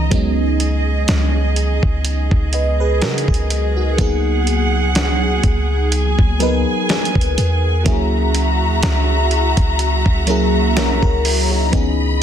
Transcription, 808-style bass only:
0.12 C#2
1.09 C#2
1.83 C#2
2.31 C#2
3.02 C#3
3.28 C#2
3.99 C#2
5.44 C#2
6.19 C#2
7.16 C#2
7.38 E2
7.86 C#2
8.61 D#2
8.83 C#2
9.57 C#2
10.06 C#2
10.77 B1
11.03 C#2
11.73 C#2

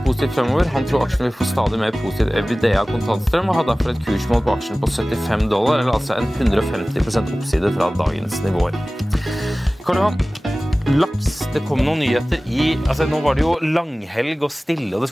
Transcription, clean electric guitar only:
0.04 muted clean electric guitar stroke
0.19 B3 D#4 F#4
0.33 B3 D#4 F#4
0.47 muted clean electric guitar stroke
0.60 muted clean electric guitar stroke
0.75 B3 D#4 G#4
0.88 B3 D#4 G#4
1.03 muted clean electric guitar stroke
1.28 muted clean electric guitar stroke
1.41 B3 D#4 F#4
1.54 muted clean electric guitar stroke
1.68 muted clean electric guitar stroke
1.82 muted clean electric guitar stroke
1.93 B3 D#4 F#4
2.07 B3 D#4 F#4
2.20 muted clean electric guitar stroke
2.34 B3 D#4 G#4
2.46 B3 D#4 G#4
2.61 muted clean electric guitar stroke
2.74 muted clean electric guitar stroke
2.88 B3 D#4 F#4
3.00 B3 D#4 F#4
3.15 muted clean electric guitar stroke
3.42 muted clean electric guitar stroke
3.53 B3 D#4 F#4
3.67 muted clean electric guitar stroke
3.80 muted clean electric guitar stroke
3.95 muted clean electric guitar stroke
4.07 B3 D#4 F#4
4.21 B3 D#4 F#4
4.34 muted clean electric guitar stroke
4.47 B3 E4 F#4
4.60 B3 E4 F#4
4.74 muted clean electric guitar stroke
4.87 muted clean electric guitar stroke
5.00 B3 E4 G#4
5.13 B3 E4 G#4
5.55 muted clean electric guitar stroke
5.66 B3 E4 F#4
5.81 muted clean electric guitar stroke
5.93 muted clean electric guitar stroke
6.07 muted clean electric guitar stroke
6.20 B3 E4 F#4
6.34 B3 E4 F#4
6.46 muted clean electric guitar stroke
6.61 B3 E4 G#4
6.73 B3 E4 G#4
6.88 muted clean electric guitar stroke
6.99 muted clean electric guitar stroke
7.14 B3 E4 F#4
7.25 B3 E4 F#4
7.41 muted clean electric guitar stroke
7.53 muted clean electric guitar stroke
7.67 B3 E4 F#4
7.79 B3 E4 F#4
7.93 muted clean electric guitar stroke
8.05 muted clean electric guitar stroke
8.19 muted clean electric guitar stroke
8.32 B3 E4 F#4
8.47 B3 E4 F#4
8.59 muted clean electric guitar stroke
8.73 B3 D#4 F#4
8.86 B3 D#4 F#4
9.01 muted clean electric guitar stroke
9.12 muted clean electric guitar stroke
9.26 B3 D#4 G#4
9.39 B3 D#4 G#4
9.53 muted clean electric guitar stroke
9.80 muted clean electric guitar stroke
9.93 B3 D#4 F#4
10.06 muted clean electric guitar stroke
10.20 muted clean electric guitar stroke
10.33 muted clean electric guitar stroke
10.45 B3 D#4 F#4
10.59 B3 D#4 F#4
10.73 muted clean electric guitar stroke
10.86 B3 D#4 G#4
10.98 B3 D#4 G#4
11.13 muted clean electric guitar stroke
11.26 muted clean electric guitar stroke
11.41 B3 D#4 F#4
11.53 B3 D#4 F#4
11.68 muted clean electric guitar stroke
11.95 muted clean electric guitar stroke
12.07 B3 D#4 F#4
12.21 muted clean electric guitar stroke
12.33 muted clean electric guitar stroke
12.47 muted clean electric guitar stroke
12.59 B3 D#4 F#4
12.74 B3 D#4 F#4
12.86 muted clean electric guitar stroke
13.00 B3 E4 G#4
13.12 B3 E4 G#4
13.25 muted clean electric guitar stroke
13.38 muted clean electric guitar stroke

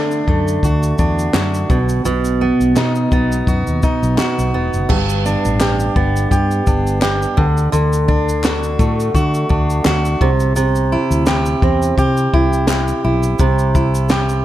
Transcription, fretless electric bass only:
Already playing: D3
0.27 F#2
0.63 D2
0.99 E2
1.34 F#2
1.70 B1
2.05 B1
2.60 B1
2.76 B2
3.12 B1
3.47 F#2
3.67 D#2
4.03 B1
4.38 B1
4.54 E1
4.74 F#1
4.90 G1
5.45 A1
5.96 G1
6.31 G2
6.67 G1
7.38 D2
7.73 D2
8.79 A2
9.14 D3
9.50 D2
9.86 D2
10.21 C2
11.11 D2
11.62 E2
11.97 C3
12.33 C2
13.04 B1
13.39 C2

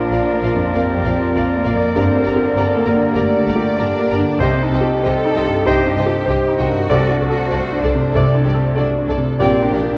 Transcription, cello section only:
Already playing: D4
0.75 C4
1.66 A#3
1.96 C4
2.87 A#3
3.16 A3
3.81 D4
4.41 C4
5.06 A4
5.67 G4
6.60 F#4
7.83 D4
8.15 C4
8.77 D4
9.40 C4
9.73 D4

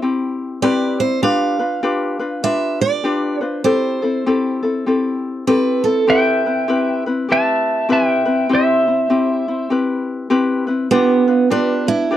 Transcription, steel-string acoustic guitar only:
Already playing: C5
0.62 D5
1.00 C5
1.23 F5
2.44 E5
2.81 D5
3.43 C5
3.64 C5
5.47 B4
5.84 A4
10.91 B3
11.51 D4
11.88 E4

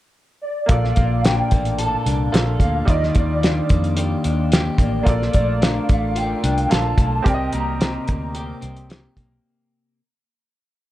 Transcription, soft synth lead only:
0.42 D5
0.68 F5
1.24 G5
1.79 A5
2.61 F5
2.89 D#5
3.16 D5
4.80 D5
5.62 F5
6.17 G5
6.71 A5
7.27 G5
7.53 A#5

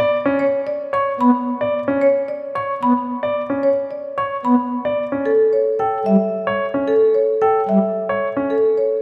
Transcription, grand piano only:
0.00 D5
0.26 C#4
0.93 C#5
1.61 D5
1.88 C#4
2.55 C#5
3.23 D5
3.50 C#4
4.18 C#5
4.85 D5
5.12 C#4
5.79 A4
6.47 C#5
6.74 C#4
7.42 A4
8.09 C#5
8.37 C#4

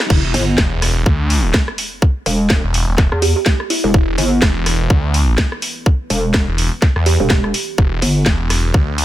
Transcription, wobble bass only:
0.34 G1
2.26 E1
3.12 E2
3.84 E1
4.18 G1
6.10 E1
7.20 E1
8.02 G1

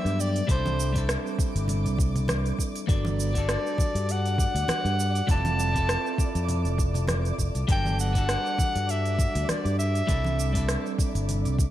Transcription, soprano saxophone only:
Already playing: E5
0.21 D5
0.51 C5
2.91 D5
4.12 F#5
5.31 A5
7.72 G5
8.01 F#5
8.91 E5
9.50 D5
9.79 E5

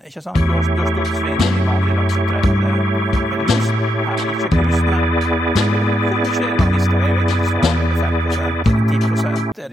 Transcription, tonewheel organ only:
0.34 A3 E4 G4 C#5
4.51 B3 E4 G#4 D5
8.66 A3 C#4 E4 G4

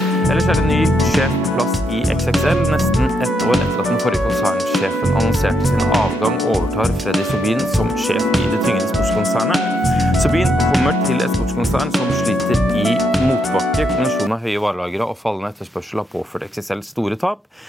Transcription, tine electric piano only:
Already playing: A3 C#4 E4 F#4 B4 E5
0.53 A3 C#4 E4 F#4 B4
0.98 A3 C#4 E4 F#4 E5
1.41 A3 C#4 E4
1.46 F#4 B4
2.93 B3 D4 F#4 A4 C#5
3.38 B3 D4 F#4 A4 E5
3.81 B3 D4 F#4
3.86 A4 B4
5.33 B3 D4 F#4 A4 C#5
5.78 B3 D4 F#4 A4 E5
6.21 B3 D4 F#4
6.26 A4 D5
7.73 A3 C#4 E4 F#4 B4
8.18 A3 C#4 E4 F#4 E5
8.61 A3 C#4 E4
8.66 F#4 B4
10.13 A3 C#4 E4 F#4 B4
10.58 A3 C#4 E4 F#4 E5
11.01 A3 C#4 E4
11.06 F#4 B4
12.52 B3 D4 F#4 A4 D5
12.97 B3 D4 F#4 A4 E5
13.41 B3 D4 F#4
13.45 A4 D5

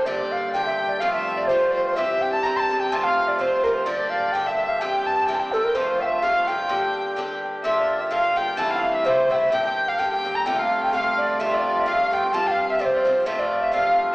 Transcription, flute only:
0.06 D5 E5
0.32 F5
0.53 G5
0.66 E5
0.89 D5
1.00 F5
1.13 E5
1.37 D5
1.48 C5
1.74 C5
1.85 C5
1.96 E5
2.22 G5
2.33 A5
2.43 A#5
2.56 A5 C6
2.80 G5
2.90 A5
3.04 F5
3.28 D5
3.38 C5 D5
3.64 A#4
3.75 C5
3.85 D5
4.10 F5
4.32 G5
4.45 G5
4.49 E5
4.69 F5
4.80 G5 A5
5.05 A5
5.27 G5
5.35 A5
5.40 G5
5.52 A4
5.64 A#4
5.75 C5
6.01 E5 G5
6.22 F5
6.47 G5
7.65 E5
7.78 D5
8.02 E5
8.12 F5
8.38 G5
8.59 A5
8.71 G5
8.76 F5
8.94 E5
9.05 C5
9.31 G5
9.36 E5
9.53 G5
9.65 G5
9.88 F5
9.99 G5
10.12 G5
10.35 A#5
10.46 G5
10.58 G5
10.62 F5
10.83 G5
10.92 F5 G5
11.17 D5
11.39 E5
11.53 E5
11.57 D5
11.77 E5
11.88 F5
12.14 G5
12.34 A5
12.48 F5 G5
12.70 E5
12.81 D5
12.85 C5
13.26 E5
13.39 D5
13.62 E5
13.73 F5

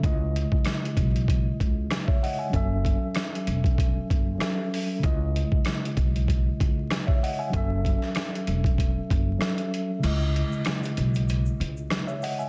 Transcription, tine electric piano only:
0.00 C#3 G#3 E4
0.06 D#5
2.07 C#5 E5
2.23 D#5 F#5
2.39 E5 G#5
2.49 F#3 C#4
2.54 A4 E5
4.38 F#3 C#4 A4 E5
4.99 C#3 G#3
5.03 E4 D#5
7.07 C#5 E5
7.23 D#5 F#5
7.39 E5 G#5
7.50 F#3 C#4
7.54 A4 E5
9.38 F#3 C#4 A4 E5
9.99 C#3 G#3
10.03 E4 D#5
12.07 C#5 E5
12.23 D#5 F#5
12.39 E5 G#5

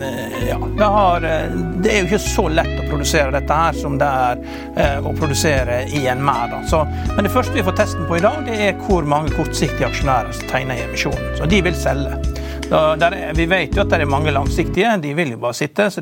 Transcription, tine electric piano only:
Already playing: A#3 C#4 E4 F#4 G#4 F#5
0.03 A#5
0.38 B3 C4 E4 F#4
1.49 B3 C4 E4
1.53 F#4
2.60 B3 C#4 E4 G#4
3.71 B3 C#4 E4
3.75 B4
4.10 E5
4.48 G#5
4.82 A3 C#4 E4 G#4
5.93 A3 C#4 E4
5.97 F#4
7.04 A#3 C#4 E4
7.08 G4
7.14 G#4
8.15 A#3 C#4 E4 G#4
9.26 B3 C4 E4
9.30 F#4
10.38 G#3 C4 E4 G#4
11.48 B3 C#4 E4
11.53 G4
11.59 G#4
12.60 B3 C#4 E4 G#4
13.71 A3 C#4 E4
13.75 G#4

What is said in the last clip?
ja, det, har, det er jo ikke så lett å produsere dette her som det er eh, å produsere i en mer. Så, men det første vi får testen på i dag, det er hvor mange kortsiktige aksjonærer som tegner i emisjonen. Så de vil selge. Er, vi vet jo at det er mange langsiktige, de vil jo bare sitte, så